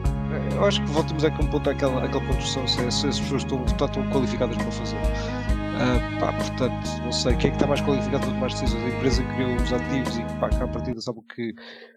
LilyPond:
<<
  \new Staff \with { instrumentName = "String section" } { \time 4/4 \key aes \dorian \tempo 4 = 66 << { <f' des'' aes''>1 | <ees' ees'' aes''>1~ | <ees' ees'' aes''>1 | } \\ { aes'1~ | aes'1~ | aes'1 | } >> }
  \new Staff \with { instrumentName = "Cello" } { \time 4/4 \key aes \dorian aes4. r8 ces'16 bes8. aes8. r16 | ges16 aes8. bes8. ces'16 ees'4. r8 | ges16 aes16 aes4 bes8 ces'4. r8 | }
  \new Staff \with { instrumentName = "Grand piano" } { \clef bass \time 4/4 \key aes \dorian des8 des8 des8 des8 des8 des8 des8 des8 | aes8 ees'8 aes8 ees'8 aes8 ees'8 aes8 ees'8 | ees8 ees'8 aes8 ees'8 aes8 ees'8 aes8 ees'8 | }
  \new Staff \with { instrumentName = "Fretless electric bass" } { \clef bass \time 4/4 \key aes \dorian des,4. des,4 aes,,4 ees,8 | aes,,8. aes,,4.~ aes,,16 aes,,4 ees,8 | aes,,4. aes,,4 ees,4 ees,8 | }
  \new DrumStaff \with { instrumentName = "Drums" } \drummode { \time 4/4 <hh bd>8 hh8 <hh ss>8 <hh bd>16 hh16 hh8 <hh bd>16 ss16 <hh ss>8 hh8 | <hh bd>8 hh8 <hh ss>8 <hh bd>8 <hh bd>8 <hh bd>8 <hh ss>16 hh16 hh8 | <hh bd>8 hh8 <hh ss>8 <hh bd>16 hh16 <hh bd>8 <hh bd>16 ss16 <hh ss>16 hh16 <hh bd>8 | }
>>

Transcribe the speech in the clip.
eu acho que voltamos àquele ponto, àquele, àquele ponto de discussão, se, é, se as pessoas estão, estão qualificadas para fazer. Uh, pá, portanto, não sei, quem é que está mais qualificado para tomar decisões? A empresa que criou os ativos e que, pá, que à partida sabe o que